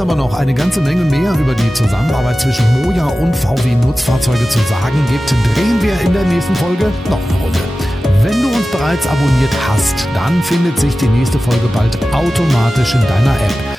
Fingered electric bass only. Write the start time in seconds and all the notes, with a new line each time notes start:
0.10 B1
0.34 B1
0.59 B1
0.85 B1
1.09 B1
1.34 B2
1.59 B1
1.84 B1
2.09 C#2
2.33 C#2
2.59 C#2
2.84 C#2
3.08 C#2
3.33 C#3
3.58 C#2
3.83 C#2
4.08 C#2
4.82 C#2
5.07 C#2
5.32 C#2
5.56 C#2
5.81 C#2
6.06 F#1
6.80 F#1
7.06 F#1
7.30 F#1
7.55 F#1
7.80 F#1
8.05 C#2
8.79 C#2
9.04 C#2
9.29 C#2
9.54 C#2
9.78 F#1
10.77 F#1
11.03 F#1
11.27 F#1
11.53 F#1
11.77 F#1
12.02 C#2
12.76 C#2
13.01 C#2
13.26 C#2
13.51 C#2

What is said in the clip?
aber noch eine ganze Menge mehr über die Zusammenarbeit zwischen Moja und VW Nutzfahrzeuge zu sagen gibt, drehen wir in der nächsten Folge noch eine Runde. Wenn du uns bereits abonniert hast, dann findet sich die nächste Folge bald automatisch in deiner App.